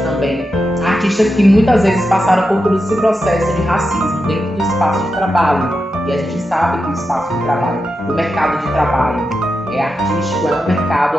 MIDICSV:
0, 0, Header, 1, 2, 480
1, 0, Start_track
1, 0, Key_signature, -2, "major"
1, 0, Tempo, 338219
1, 739, Time_signature, 4, 2, 24, 8
1, 15560, End_track
2, 0, Start_track
2, 0, Title_t, "Grand piano"
2, 0, Program_c, 0, 0
2, 0, Note_on_c, 0, 36, 65
2, 0, Note_on_c, 0, 48, 72
2, 0, Note_on_c, 0, 70, 76
2, 0, Note_on_c, 0, 72, 78
2, 0, Note_on_c, 0, 76, 104
2, 16, Control_c, 0, 64, 127
2, 202, Note_off_c, 0, 48, 0
2, 205, Note_off_c, 0, 36, 0
2, 267, Note_on_c, 0, 55, 38
2, 277, Note_on_c, 0, 60, 39
2, 278, Control_c, 0, 64, 0
2, 278, Note_on_c, 0, 58, 40
2, 518, Note_off_c, 0, 70, 0
2, 521, Note_off_c, 0, 72, 0
2, 529, Note_off_c, 0, 55, 0
2, 536, Note_off_c, 0, 60, 0
2, 537, Note_off_c, 0, 58, 0
2, 561, Note_on_c, 0, 74, 73
2, 567, Note_off_c, 0, 76, 0
2, 741, Note_on_c, 0, 29, 66
2, 746, Note_off_c, 0, 74, 0
2, 749, Note_on_c, 0, 41, 78
2, 752, Note_on_c, 0, 72, 81
2, 769, Note_on_c, 0, 69, 68
2, 770, Note_on_c, 0, 65, 55
2, 980, Control_c, 0, 64, 127
2, 1148, Note_off_c, 0, 29, 0
2, 1153, Note_off_c, 0, 41, 0
2, 1221, Note_on_c, 0, 53, 49
2, 1231, Note_on_c, 0, 60, 50
2, 1232, Note_on_c, 0, 57, 43
2, 1241, Control_c, 0, 64, 0
2, 1484, Note_off_c, 0, 53, 0
2, 1492, Note_off_c, 0, 60, 0
2, 1493, Note_off_c, 0, 57, 0
2, 1699, Note_on_c, 0, 36, 63
2, 1701, Note_on_c, 0, 48, 65
2, 2108, Note_off_c, 0, 36, 0
2, 2109, Note_off_c, 0, 48, 0
2, 2139, Note_off_c, 0, 65, 0
2, 2139, Note_off_c, 0, 69, 0
2, 2172, Note_on_c, 0, 28, 59
2, 2172, Note_on_c, 0, 40, 57
2, 2187, Note_off_c, 0, 72, 0
2, 2560, Note_off_c, 0, 28, 0
2, 2560, Note_off_c, 0, 40, 0
2, 2660, Note_on_c, 0, 46, 64
2, 2661, Note_on_c, 0, 82, 82
2, 2805, Note_off_c, 0, 82, 0
2, 2805, Note_on_c, 0, 84, 77
2, 2819, Note_on_c, 0, 72, 58
2, 2909, Control_c, 0, 64, 127
2, 3069, Note_off_c, 0, 46, 0
2, 3126, Note_off_c, 0, 72, 0
2, 3140, Note_on_c, 0, 53, 38
2, 3140, Note_on_c, 0, 82, 73
2, 3142, Note_off_c, 0, 84, 0
2, 3148, Note_on_c, 0, 62, 43
2, 3154, Note_on_c, 0, 58, 45
2, 3158, Control_c, 0, 64, 0
2, 3163, Note_on_c, 0, 70, 59
2, 3404, Note_off_c, 0, 53, 0
2, 3411, Note_off_c, 0, 62, 0
2, 3415, Note_off_c, 0, 58, 0
2, 3419, Note_on_c, 0, 89, 78
2, 3421, Note_off_c, 0, 70, 0
2, 3429, Note_off_c, 0, 82, 0
2, 3444, Note_on_c, 0, 77, 56
2, 3605, Note_on_c, 0, 43, 64
2, 3750, Note_off_c, 0, 77, 0
2, 3753, Note_on_c, 0, 87, 71
2, 3761, Note_off_c, 0, 89, 0
2, 3775, Note_on_c, 0, 75, 49
2, 3879, Control_c, 0, 64, 127
2, 4021, Note_off_c, 0, 43, 0
2, 4084, Note_off_c, 0, 75, 0
2, 4096, Note_off_c, 0, 87, 0
2, 4101, Note_on_c, 0, 58, 39
2, 4103, Note_on_c, 0, 55, 34
2, 4105, Note_on_c, 0, 86, 73
2, 4107, Note_on_c, 0, 62, 36
2, 4114, Control_c, 0, 64, 0
2, 4231, Note_on_c, 0, 87, 75
2, 4247, Note_on_c, 0, 75, 60
2, 4248, Note_off_c, 0, 86, 0
2, 4366, Note_off_c, 0, 58, 0
2, 4367, Note_off_c, 0, 55, 0
2, 4370, Note_off_c, 0, 62, 0
2, 4559, Note_off_c, 0, 75, 0
2, 4560, Note_on_c, 0, 38, 67
2, 4565, Note_on_c, 0, 86, 94
2, 4575, Note_off_c, 0, 87, 0
2, 4578, Note_on_c, 0, 74, 72
2, 4584, Note_on_c, 0, 54, 65
2, 4837, Control_c, 0, 64, 127
2, 4849, Note_off_c, 0, 74, 0
2, 4854, Note_on_c, 0, 84, 78
2, 4862, Note_off_c, 0, 86, 0
2, 4878, Note_on_c, 0, 72, 56
2, 4954, Note_off_c, 0, 38, 0
2, 4968, Note_off_c, 0, 54, 0
2, 5051, Note_on_c, 0, 39, 68
2, 5077, Control_c, 0, 64, 0
2, 5078, Note_on_c, 0, 55, 70
2, 5322, Note_off_c, 0, 72, 0
2, 5343, Note_off_c, 0, 84, 0
2, 5351, Note_on_c, 0, 82, 79
2, 5374, Note_on_c, 0, 70, 56
2, 5441, Note_off_c, 0, 39, 0
2, 5457, Note_off_c, 0, 55, 0
2, 5540, Note_on_c, 0, 43, 63
2, 5543, Note_off_c, 0, 70, 0
2, 5544, Note_off_c, 0, 82, 0
2, 5548, Note_on_c, 0, 84, 101
2, 5566, Note_on_c, 0, 58, 72
2, 5686, Note_on_c, 0, 87, 88
2, 5690, Note_off_c, 0, 84, 0
2, 5704, Note_on_c, 0, 75, 66
2, 5926, Note_off_c, 0, 43, 0
2, 5942, Note_off_c, 0, 58, 0
2, 6009, Note_off_c, 0, 75, 0
2, 6016, Note_on_c, 0, 42, 65
2, 6019, Note_on_c, 0, 86, 73
2, 6024, Note_off_c, 0, 87, 0
2, 6042, Note_on_c, 0, 74, 62
2, 6044, Note_on_c, 0, 57, 74
2, 6404, Note_off_c, 0, 42, 0
2, 6420, Note_off_c, 0, 57, 0
2, 6481, Note_off_c, 0, 74, 0
2, 6502, Note_off_c, 0, 86, 0
2, 6522, Note_on_c, 0, 43, 90
2, 6525, Note_on_c, 0, 82, 101
2, 6659, Note_off_c, 0, 82, 0
2, 6665, Note_on_c, 0, 84, 89
2, 6692, Note_on_c, 0, 72, 74
2, 6745, Control_c, 0, 64, 127
2, 6923, Note_off_c, 0, 43, 0
2, 6985, Note_off_c, 0, 72, 0
2, 6993, Note_off_c, 0, 84, 0
2, 6999, Note_on_c, 0, 55, 42
2, 7001, Note_on_c, 0, 82, 90
2, 7007, Control_c, 0, 64, 0
2, 7007, Note_on_c, 0, 58, 50
2, 7014, Note_on_c, 0, 62, 50
2, 7016, Note_on_c, 0, 70, 73
2, 7259, Note_off_c, 0, 55, 0
2, 7265, Note_off_c, 0, 58, 0
2, 7270, Note_off_c, 0, 62, 0
2, 7270, Note_off_c, 0, 70, 0
2, 7281, Note_off_c, 0, 82, 0
2, 7283, Note_on_c, 0, 90, 86
2, 7301, Note_on_c, 0, 78, 66
2, 7461, Note_on_c, 0, 42, 74
2, 7601, Note_off_c, 0, 78, 0
2, 7614, Note_off_c, 0, 90, 0
2, 7627, Note_on_c, 0, 88, 85
2, 7646, Note_on_c, 0, 76, 64
2, 7712, Control_c, 0, 64, 127
2, 7871, Note_off_c, 0, 42, 0
2, 7942, Note_off_c, 0, 76, 0
2, 7954, Note_off_c, 0, 88, 0
2, 7960, Note_on_c, 0, 58, 38
2, 7962, Note_on_c, 0, 87, 80
2, 7963, Note_on_c, 0, 61, 37
2, 7964, Control_c, 0, 64, 0
2, 7968, Note_on_c, 0, 66, 44
2, 8098, Note_off_c, 0, 87, 0
2, 8108, Note_on_c, 0, 85, 83
2, 8119, Note_on_c, 0, 73, 52
2, 8220, Note_off_c, 0, 58, 0
2, 8222, Note_off_c, 0, 61, 0
2, 8226, Note_off_c, 0, 66, 0
2, 8418, Note_off_c, 0, 73, 0
2, 8419, Note_on_c, 0, 41, 60
2, 8420, Note_on_c, 0, 86, 89
2, 8435, Note_off_c, 0, 85, 0
2, 8440, Note_on_c, 0, 74, 69
2, 8679, Control_c, 0, 64, 127
2, 8830, Note_off_c, 0, 41, 0
2, 8899, Note_on_c, 0, 53, 38
2, 8908, Note_on_c, 0, 58, 41
2, 8919, Control_c, 0, 64, 0
2, 8921, Note_on_c, 0, 62, 39
2, 9165, Note_off_c, 0, 53, 0
2, 9171, Note_off_c, 0, 58, 0
2, 9181, Note_off_c, 0, 62, 0
2, 9380, Note_on_c, 0, 41, 62
2, 9624, Note_off_c, 0, 74, 0
2, 9626, Control_c, 0, 64, 127
2, 9671, Note_off_c, 0, 86, 0
2, 9701, Note_on_c, 0, 87, 66
2, 9716, Note_on_c, 0, 75, 50
2, 9790, Note_off_c, 0, 41, 0
2, 9875, Note_off_c, 0, 75, 0
2, 9879, Note_off_c, 0, 87, 0
2, 9885, Note_on_c, 0, 57, 28
2, 9886, Control_c, 0, 64, 0
2, 9890, Note_on_c, 0, 53, 31
2, 9896, Note_on_c, 0, 86, 66
2, 9898, Note_on_c, 0, 60, 32
2, 9914, Note_on_c, 0, 74, 52
2, 10144, Note_off_c, 0, 57, 0
2, 10147, Note_off_c, 0, 53, 0
2, 10153, Note_off_c, 0, 60, 0
2, 10159, Note_off_c, 0, 74, 0
2, 10168, Note_off_c, 0, 86, 0
2, 10173, Note_on_c, 0, 84, 66
2, 10201, Note_on_c, 0, 72, 49
2, 10355, Note_off_c, 0, 84, 0
2, 10357, Note_off_c, 0, 72, 0
2, 10361, Note_on_c, 0, 46, 78
2, 10363, Note_on_c, 0, 82, 80
2, 10498, Note_off_c, 0, 82, 0
2, 10515, Note_on_c, 0, 84, 75
2, 10536, Note_on_c, 0, 72, 57
2, 10599, Control_c, 0, 64, 127
2, 10762, Note_off_c, 0, 46, 0
2, 10826, Note_off_c, 0, 72, 0
2, 10837, Note_on_c, 0, 53, 39
2, 10838, Note_off_c, 0, 84, 0
2, 10838, Control_c, 0, 64, 0
2, 10844, Note_on_c, 0, 58, 45
2, 10846, Note_on_c, 0, 82, 70
2, 10851, Note_on_c, 0, 62, 42
2, 10868, Note_on_c, 0, 70, 60
2, 11097, Note_off_c, 0, 53, 0
2, 11102, Note_off_c, 0, 58, 0
2, 11107, Note_off_c, 0, 62, 0
2, 11115, Note_off_c, 0, 70, 0
2, 11123, Note_off_c, 0, 82, 0
2, 11135, Note_on_c, 0, 89, 70
2, 11161, Note_on_c, 0, 77, 61
2, 11334, Note_on_c, 0, 43, 66
2, 11451, Note_off_c, 0, 77, 0
2, 11459, Note_off_c, 0, 89, 0
2, 11492, Note_on_c, 0, 87, 71
2, 11508, Note_on_c, 0, 75, 48
2, 11544, Control_c, 0, 64, 127
2, 11729, Note_off_c, 0, 43, 0
2, 11792, Note_off_c, 0, 75, 0
2, 11805, Control_c, 0, 64, 0
2, 11806, Note_off_c, 0, 87, 0
2, 11819, Note_on_c, 0, 55, 39
2, 11827, Note_on_c, 0, 58, 34
2, 11831, Note_on_c, 0, 86, 76
2, 11833, Note_on_c, 0, 62, 36
2, 11951, Note_off_c, 0, 86, 0
2, 11978, Note_on_c, 0, 87, 84
2, 11992, Note_on_c, 0, 75, 61
2, 12073, Note_off_c, 0, 55, 0
2, 12079, Note_off_c, 0, 58, 0
2, 12083, Note_off_c, 0, 62, 0
2, 12274, Note_off_c, 0, 75, 0
2, 12280, Note_on_c, 0, 38, 70
2, 12287, Note_on_c, 0, 86, 89
2, 12289, Note_off_c, 0, 87, 0
2, 12309, Note_on_c, 0, 74, 75
2, 12507, Control_c, 0, 64, 127
2, 12555, Note_off_c, 0, 74, 0
2, 12563, Note_off_c, 0, 86, 0
2, 12571, Note_on_c, 0, 84, 75
2, 12591, Note_on_c, 0, 72, 57
2, 12680, Note_off_c, 0, 38, 0
2, 12749, Note_on_c, 0, 54, 49
2, 12749, Note_on_c, 0, 57, 49
2, 12759, Note_on_c, 0, 62, 44
2, 12762, Control_c, 0, 64, 0
2, 13011, Note_off_c, 0, 54, 0
2, 13011, Note_off_c, 0, 57, 0
2, 13018, Note_off_c, 0, 62, 0
2, 13018, Note_off_c, 0, 72, 0
2, 13028, Note_on_c, 0, 82, 71
2, 13040, Note_off_c, 0, 84, 0
2, 13049, Note_on_c, 0, 70, 54
2, 13204, Note_on_c, 0, 45, 67
2, 13213, Note_on_c, 0, 84, 90
2, 13219, Note_off_c, 0, 70, 0
2, 13221, Note_off_c, 0, 82, 0
2, 13361, Note_off_c, 0, 84, 0
2, 13366, Note_on_c, 0, 87, 90
2, 13385, Note_on_c, 0, 75, 69
2, 13619, Note_off_c, 0, 45, 0
2, 13688, Note_off_c, 0, 75, 0
2, 13702, Note_off_c, 0, 87, 0
2, 13711, Note_on_c, 0, 54, 37
2, 13715, Note_on_c, 0, 57, 44
2, 13723, Note_on_c, 0, 86, 71
2, 13724, Note_on_c, 0, 62, 42
2, 13733, Note_on_c, 0, 74, 57
2, 13972, Note_off_c, 0, 54, 0
2, 13975, Note_off_c, 0, 57, 0
2, 13981, Note_off_c, 0, 62, 0
2, 14164, Note_off_c, 0, 74, 0
2, 14170, Note_on_c, 0, 43, 88
2, 14175, Note_on_c, 0, 82, 99
2, 14191, Note_off_c, 0, 86, 0
2, 14322, Note_off_c, 0, 82, 0
2, 14323, Note_on_c, 0, 84, 86
2, 14337, Note_on_c, 0, 72, 69
2, 14429, Control_c, 0, 64, 127
2, 14582, Note_off_c, 0, 43, 0
2, 14635, Note_on_c, 0, 55, 44
2, 14644, Note_off_c, 0, 72, 0
2, 14646, Note_on_c, 0, 58, 46
2, 14649, Note_on_c, 0, 82, 94
2, 14654, Note_on_c, 0, 62, 50
2, 14659, Note_off_c, 0, 84, 0
2, 14669, Note_on_c, 0, 70, 68
2, 14677, Control_c, 0, 64, 0
2, 14906, Note_off_c, 0, 55, 0
2, 14913, Note_off_c, 0, 58, 0
2, 14919, Note_off_c, 0, 62, 0
2, 14927, Note_on_c, 0, 88, 89
2, 14932, Note_off_c, 0, 70, 0
2, 14942, Note_off_c, 0, 82, 0
2, 14946, Note_on_c, 0, 76, 70
2, 15122, Note_on_c, 0, 52, 46
2, 15130, Note_on_c, 0, 42, 78
2, 15139, Note_on_c, 0, 58, 48
2, 15148, Note_on_c, 0, 64, 41
2, 15259, Note_off_c, 0, 76, 0
2, 15273, Note_off_c, 0, 88, 0
2, 15291, Note_on_c, 0, 87, 89
2, 15306, Note_on_c, 0, 75, 77
2, 15387, Control_c, 0, 64, 127
2, 15391, Note_off_c, 0, 52, 0
2, 15403, Note_off_c, 0, 58, 0
2, 15409, Note_off_c, 0, 64, 0
2, 15542, Note_off_c, 0, 42, 0
2, 15560, Note_off_c, 0, 75, 0
2, 15560, Note_off_c, 0, 87, 0
2, 15560, End_track
0, 0, End_of_file